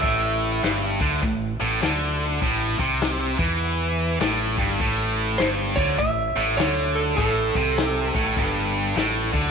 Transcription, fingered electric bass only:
0.04 0.59 A1 medium
0.64 0.98 G1 medium
1.01 1.21 D2 medium
1.23 1.58 A1 medium
1.61 1.81 A1 medium
1.82 2.38 D2 medium
2.42 2.77 A1 loud
2.80 3.35 C2 medium
3.39 4.17 E2 medium
4.20 4.55 A1 medium
4.58 4.79 G1 medium
4.80 5.36 A1 medium
5.40 5.74 G1 medium
5.77 5.98 D2 medium
5.99 6.34 A1 medium
6.36 6.57 A1 medium
6.58 7.14 D2 medium
7.18 7.53 A1 medium
7.56 8.11 C2 medium
8.15 8.36 A1 medium
8.37 8.92 G1 medium
8.96 9.31 A1 medium
9.34 9.50 D2 medium

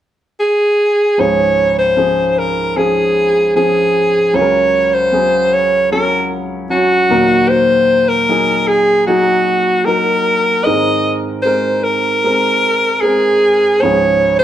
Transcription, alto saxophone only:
0.40 1.22 G#4 medium
1.21 1.78 C#5 medium
1.79 2.40 C5 medium
2.39 2.79 A#4 medium
2.77 3.56 G#4 medium
3.56 4.37 G#4 medium
4.36 4.95 C#5 medium
4.94 5.55 C5 medium
5.54 5.92 C#5 medium
5.92 6.41 A#4 medium
6.71 7.51 F#4 medium
7.49 8.10 C5 medium
8.09 8.70 A#4 medium
8.68 9.06 G#4 medium
9.07 9.87 F#4 medium
9.85 10.66 A#4 medium
10.64 11.17 D#5 medium
11.43 11.85 C5 medium
11.84 13.03 A#4 medium
13.01 13.83 G#4 medium
13.81 14.39 C#5 medium
14.39 14.44 C5 medium

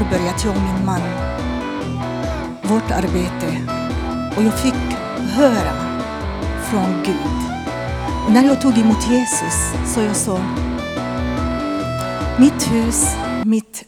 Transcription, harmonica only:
1.00 1.19 G5 medium
1.20 1.41 E5 medium
1.39 1.60 D5 medium
1.60 1.81 B4 medium
1.82 2.04 G4 medium
2.03 2.22 E4 medium
2.22 2.43 E4 loud
3.68 3.89 E5 loud
3.90 4.11 G5 loud
4.09 4.29 E5 loud
4.30 4.50 G5 medium
4.51 4.72 E5 medium
4.72 4.96 G5 loud
4.94 5.15 E5 loud
5.19 5.40 G5 medium
5.38 6.18 E5 loud
6.63 6.87 G5 loud
6.86 7.04 E5 medium
7.05 7.28 G5 loud
7.27 7.46 B5 loud
7.49 7.70 G5 loud
7.68 7.86 E5 medium
7.87 8.11 G5 loud
8.09 8.28 B5 loud
8.30 8.51 G5 loud
8.49 8.69 E5 loud
8.72 8.90 G5 loud
8.93 9.13 B5 loud
9.11 9.71 A5 loud
10.78 11.00 D5 loud
10.98 11.21 E5 medium
11.20 11.40 D5 loud
11.39 12.58 E5 loud
13.04 13.23 G5 loud
13.23 13.43 E5 loud

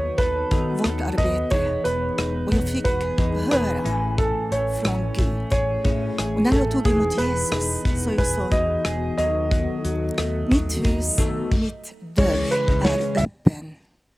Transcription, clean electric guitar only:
0.00 1.52 F#3 medium
0.00 1.18 B3 medium
0.00 0.51 D#4 medium
0.18 0.84 A4 medium
0.52 2.18 D#4 medium
0.85 1.58 A4 medium
1.19 1.52 B3 medium
1.52 1.84 B3 medium
1.85 2.51 B3 medium
2.19 3.18 D#4 medium
2.52 3.92 B3 medium
2.85 3.02 F#4 medium
3.02 3.50 G#4 medium
3.19 3.92 D#4 medium
3.52 4.55 G#4 medium
3.85 4.18 E3 medium
4.18 6.85 E3 medium
4.52 5.17 A3 medium
4.85 5.84 C#4 medium
5.18 6.51 A3 medium
5.52 6.18 G#4 medium
5.85 6.92 C#4 medium
6.19 8.18 G#4 medium
6.52 6.92 A3 medium
6.85 9.18 E3 medium
7.19 7.85 B3 medium
7.52 8.52 D#4 medium
7.85 10.18 B3 medium
8.19 8.84 G#4 medium
8.52 10.21 D#4 medium
8.85 9.25 G#4 medium
9.18 9.50 F#3 medium
9.51 9.84 F#3 medium
9.85 10.50 F#3 medium
10.18 11.17 A3 medium
10.51 11.58 F#3 medium
10.85 11.58 D#4 medium
11.19 11.58 A3 medium
12.19 13.25 E3 medium
12.52 13.18 G#3 medium
12.86 13.25 C#4 medium
13.19 13.25 G#3 medium

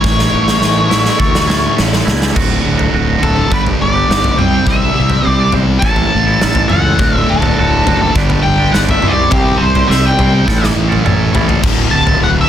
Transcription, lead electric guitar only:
0.00 1.75 C#5 medium
3.23 3.53 A4 medium
3.54 3.61 B4 medium
3.82 4.41 D5 medium
4.38 4.68 G5 loud
4.68 5.28 E5 medium
5.28 5.51 D5 medium
5.79 6.71 A5 loud
6.69 7.16 F#5 medium
7.16 7.30 E5 medium
7.30 8.12 A4 medium
8.43 8.71 G5 medium
8.72 8.78 F#5 medium
8.91 9.12 E5 medium
9.08 9.30 D5 medium
9.31 9.61 G4 medium
9.57 9.89 C5 medium
9.88 10.06 E5 medium
10.06 10.65 G5 medium
11.91 12.19 A5 medium
12.23 12.29 F#5 medium
12.41 12.48 E5 medium

